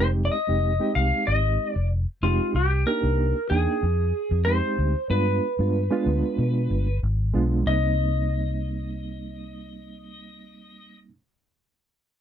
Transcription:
0.00 fingered electric bass F1, reed electric piano G#3 C4 D#4 G4, electric slide guitar C5
0.25 electric slide guitar D5
0.32 electric slide guitar D#5
0.48 fingered electric bass F1, reed electric piano G#3 C4 D#4 G4
0.79 reed electric piano G#3 C4 D#4 G4
0.95 fingered electric bass C2, electric slide guitar F5
1.27 fingered electric bass G#1, electric slide guitar D#5
1.70 electric slide guitar D5
1.76 fingered electric bass F1
2.23 fingered electric bass F1, reed electric piano G#3 C4 D#4 G4, electric slide guitar F4
2.54 fingered electric bass C2, electric slide guitar G4
2.86 reed electric piano A#3 D4 D#4 G4, electric slide guitar A#4
3.03 fingered electric bass C2
3.50 fingered electric bass E2, reed electric piano A#3 D4 D#4 G5, electric slide guitar G#4
3.83 fingered electric bass F2
4.31 fingered electric bass F2
4.45 reed electric piano G#3 C4 D#4 G4, electric slide guitar C5
4.78 fingered electric bass D2
5.10 fingered electric bass G2, reed electric piano G#3 B3 D4 F4, electric slide guitar B4
5.59 fingered electric bass G2, reed electric piano G#3 B3 D4 F4
5.91 reed electric piano G#3 B3 D4 F4
6.06 fingered electric bass D2
6.38 fingered electric bass B2
6.70 fingered electric bass G1
7.03 fingered electric bass G#1
7.34 fingered electric bass B1, reed electric piano G#3 B3 D4 F4
7.62 reed electric piano G3 A#3
7.67 fingered electric bass C2, reed electric piano C4 D#4, electric slide guitar D#5

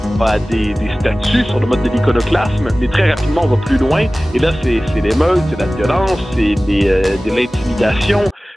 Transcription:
Already playing: grand piano G#3 B3 D#4 F#4, ambient pad G#3 D#4 F#4 A#4 B4
0.04 analog synth bass G#2, closed hi-hat
0.16 kick
0.28 analog synth bass G#1, clap, closed hi-hat
0.52 analog synth bass G#2, grand piano G#3 B3 D#4 F#4, kick, closed hi-hat
0.64 closed hi-hat
0.76 analog synth bass G#1, kick, closed hi-hat
0.88 analog synth bass G#1, grand piano G#3 B3 D#4 F#4
1.00 analog synth bass G#2, kick, closed hi-hat
1.24 analog synth bass G#1, clap, closed hi-hat
1.49 analog synth bass G#2, closed hi-hat
1.73 analog synth bass G#1, grand piano G#3 B3 D#4 F#4, closed hi-hat
1.85 closed hi-hat
1.97 analog synth bass G#2, grand piano G#3 B3 D#4 F#4, closed hi-hat
2.09 grand piano G#3 B3 D#4 F#4, kick
2.21 analog synth bass G#1, clap, closed hi-hat
2.45 analog synth bass G#2, kick, closed hi-hat
2.58 closed hi-hat
2.69 analog synth bass G#1, kick, closed hi-hat
2.82 analog synth bass G#1
2.94 analog synth bass G#2, closed hi-hat
3.18 analog synth bass G#1, clap, closed hi-hat
3.42 analog synth bass G#2, closed hi-hat
3.66 analog synth bass D#2, ambient pad F#3 C#4, grand piano A#3 C#4 D#4 F#4, kick, closed hi-hat, tambourine
3.79 closed hi-hat
3.91 analog synth bass D#3, closed hi-hat, tambourine
4.03 kick
4.15 analog synth bass D#2, clap, closed hi-hat, tambourine
4.39 analog synth bass D#3, grand piano A#3 C#4 D#4 F#4, kick, closed hi-hat, tambourine
4.51 closed hi-hat
4.63 analog synth bass D#2, kick, closed hi-hat, tambourine
4.75 analog synth bass D#2, grand piano A#3 C#4 D#4 F#4
4.87 analog synth bass D#3, kick, closed hi-hat, tambourine
5.12 analog synth bass D#2, clap, closed hi-hat, tambourine
5.36 analog synth bass D#3, open hi-hat, tambourine
5.48 tambourine
5.60 analog synth bass B1, grand piano B3 C#4 D#4 F#4, ambient pad B3, closed hi-hat, tambourine
5.72 closed hi-hat
5.84 analog synth bass B2, grand piano B3 C#4 D#4 F#4, closed hi-hat, tambourine
5.96 grand piano B3 C#4 D#4 F#4, kick
6.08 analog synth bass B1, clap, closed hi-hat, tambourine
6.32 analog synth bass B2, kick, closed hi-hat, tambourine
6.57 analog synth bass B1, kick, closed hi-hat, tambourine
6.69 analog synth bass B1, tambourine
6.81 analog synth bass B2, kick, closed hi-hat, tambourine
7.05 analog synth bass B1, clap, closed hi-hat, tambourine
7.29 analog synth bass B2, open hi-hat, tambourine
7.42 tambourine
7.53 analog synth bass G#1, grand piano F#3 G#3 B3 D#4 F#4, ambient pad G#3 D#4 F#4 A#4 B4, kick, closed hi-hat, crash, tambourine
7.66 closed hi-hat
7.78 analog synth bass G#2, closed hi-hat, tambourine
7.90 grand piano F#3 G#3 B3 D#4 F#4, kick, tambourine
8.02 analog synth bass G#1, clap, closed hi-hat, tambourine
8.14 grand piano F#3 G#3 B3 D#4 F#4
8.26 analog synth bass G#2, kick, closed hi-hat, tambourine

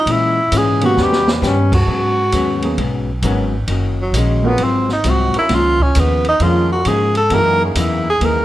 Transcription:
Already playing: tenor saxophone D#4
0.06 upright bass A#2, hollow-body jazz guitar A#2 E3 G#3, ride
0.10 hollow-body jazz guitar C#4, tenor saxophone E4
0.52 upright bass G#2, hollow-body jazz guitar A#2 E3 G#3 C#4, hi-hat pedal, ride
0.58 tenor saxophone G#4
0.81 grand piano D#3 A#3 B3 C#4 G4, ride
0.86 tenor saxophone F#4
0.97 upright bass D#2, hollow-body jazz guitar D#3 B3 C#4 G4, trombone section G3 C#4 D#4 B4, snare
1.03 tenor saxophone G4
1.12 snare
1.28 snare
1.33 tenor saxophone A#3
1.41 upright bass G2, hollow-body jazz guitar D#3 B3 C#4 G4, snare, hi-hat pedal
1.47 tenor saxophone C#4
1.72 tenor saxophone F#4, kick, crash
1.86 hollow-body jazz guitar G#2 F#3 B3 C#4, upright bass G#2
2.32 upright bass D#2, hollow-body jazz guitar G#2 F#3 B3 C#4, hi-hat pedal, ride
2.62 grand piano F#3 A#3 B3 C#4 G#4, ride
2.77 upright bass B1, hollow-body jazz guitar G#2 F#3 B3, ride
2.81 hollow-body jazz guitar C#4
3.22 upright bass G#1, hollow-body jazz guitar G#2 F#3 B3 C#4, trombone section F#3 B3 C#4 A#4, hi-hat pedal, ride
3.68 upright bass F#1, hollow-body jazz guitar D#3 A#3 C#4 F#4, ride
4.01 tenor saxophone F#3
4.12 upright bass A#1, hollow-body jazz guitar D#3, hi-hat pedal, ride
4.16 tenor saxophone G#3, hollow-body jazz guitar A#3 C#4 F#4
4.44 grand piano F3 G#3 A#3 C4 F#4, trombone section F#3 C4 F4 A#4, tenor saxophone B3
4.58 upright bass G#1, hollow-body jazz guitar G#2 F#3 C4, ride
4.62 tenor saxophone C4, hollow-body jazz guitar F4
4.89 tenor saxophone D#4, snare
5.04 upright bass C2, hollow-body jazz guitar G#2 F#3 C4 F4, hi-hat pedal, ride
5.09 tenor saxophone F#4
5.34 trombone section F3 C#4 D#4 A#4, muted upright bass stroke, ride
5.38 tenor saxophone E4
5.49 upright bass C#2, hollow-body jazz guitar C#3 F3 A#3, grand piano D#3 G#3 A#3 C#4 F4, snare, ride
5.53 hollow-body jazz guitar D#4, tenor saxophone F4
5.80 tenor saxophone C#4, kick
5.95 upright bass D#2, hollow-body jazz guitar C#3 F3 A#3 D#4, hi-hat pedal, ride
6.00 tenor saxophone B3
6.24 tenor saxophone D#4, ride
6.40 upright bass F2, hollow-body jazz guitar C#3 F3 A#3 D#4, grand piano D#3 G#3 A#3 C#4 F4, trombone section F3 C#4 D#4 A#4, tenor saxophone F4, ride
6.72 tenor saxophone F#4
6.85 upright bass G#2, hollow-body jazz guitar C#3 F3 A#3 D#4, tenor saxophone G#4, hi-hat pedal, ride
7.15 tenor saxophone A4, ride
7.30 hollow-body jazz guitar F#2 E3 A#3 D#4, upright bass F#2, grand piano E3 G#3 A#3 D#4 F#4, trombone section A#3 D#4 E4 G#4, ride
7.34 tenor saxophone A#4
7.65 tenor saxophone C#4
7.75 upright bass E2, hollow-body jazz guitar F#2 E3 A#3 D#4, hi-hat pedal, ride
7.80 tenor saxophone E4
8.10 tenor saxophone G#4
8.21 upright bass D#2, hollow-body jazz guitar F#2 E3 A#3, grand piano E3 G#3 A#3 D#4 G#4, ride
8.25 hollow-body jazz guitar D#4, tenor saxophone A#4

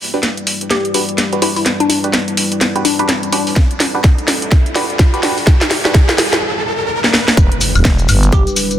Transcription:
Already playing: analog synth pad G3 E4 B4 D5, riser
0.14 synth stab D4 F#4 G4 B4
0.23 snare, closed hi-hat
0.37 closed hi-hat
0.47 open hi-hat
0.61 closed hi-hat
0.71 synth pluck G4, snare, closed hi-hat
0.85 closed hi-hat
0.94 synth stab D4 F#4 G4 B4, open hi-hat
1.09 closed hi-hat
1.18 snare, closed hi-hat
1.33 synth stab D4 F#4 G4 B4, closed hi-hat
1.42 synth stab D4 F#4 G4 B4, synth pluck E4, open hi-hat
1.56 synth pluck E4, open hi-hat
1.66 snare, closed hi-hat
1.80 synth pluck D4, closed hi-hat
1.89 synth pluck D4, open hi-hat
2.04 synth stab D4 F#4 G4 B4, closed hi-hat
2.13 snare, closed hi-hat
2.28 closed hi-hat
2.37 open hi-hat
2.52 closed hi-hat
2.61 snare, closed hi-hat
2.76 synth stab D4 F#4 G4 B4, closed hi-hat
2.85 synth pluck D4, open hi-hat
2.99 synth stab D4 F#4 G4 B4, synth pluck D4, closed hi-hat
3.09 snare, closed hi-hat
3.23 closed hi-hat
3.32 synth pluck D4, synth stab D4 F#4 G4 B4, open hi-hat
3.47 open hi-hat
3.56 analog synth pad A4, kick, snare
3.71 closed hi-hat
3.80 snare, open hi-hat
3.95 synth stab D4 F#4 G4 B4
4.04 kick, snare, closed hi-hat
4.18 closed hi-hat
4.28 snare, open hi-hat
4.42 closed hi-hat
4.52 kick, snare, closed hi-hat
4.66 closed hi-hat
4.75 synth stab D4 F#4 G4 B4, snare, open hi-hat
4.90 closed hi-hat
4.99 kick, snare, closed hi-hat
5.14 synth stab D4 F#4 G4 B4, closed hi-hat
5.23 synth stab D4 F#4 G4 B4, snare, open hi-hat
5.38 open hi-hat
5.47 kick, snare, closed hi-hat
5.61 snare, closed hi-hat
5.71 snare, open hi-hat
5.85 synth stab D4 F#4 G4 B4, snare
5.94 kick, snare, closed hi-hat
6.09 snare, closed hi-hat
6.18 snare, open hi-hat
6.33 snare, closed hi-hat
7.04 snare
7.14 snare
7.28 snare
7.37 fm bass E1, analog synth pad G3 D4 E4 B4, kick, closed hi-hat, impact, maracas
7.52 closed hi-hat
7.61 open hi-hat, maracas
7.75 fm bass E1, high woodblock, maracas
7.84 kick, snare, closed hi-hat, maracas
7.98 closed hi-hat, maracas
8.09 fm bass G1, open hi-hat, high woodblock, maracas
8.23 closed hi-hat, maracas
8.32 synth pluck G4, kick, closed hi-hat, maracas
8.47 closed hi-hat, maracas
8.56 open hi-hat, maracas
8.71 closed hi-hat, maracas

